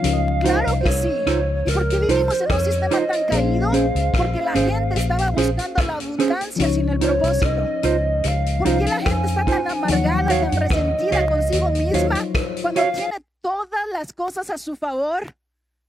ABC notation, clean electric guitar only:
X:1
M:4/4
L:1/8
Q:"Swing 16ths" 1/4=73
K:Db
V:1 name="Clean electric guitar"
z [EFc] z [EFc] z [EFc] z [EFc] | z [DAc] z [DAc] z [DAc] z [DAc] | z [EFc] z [EFc] z [EFc] z [EFc] | z [Gdf] z [Gdf] z [Gdf] z [Gdf] |]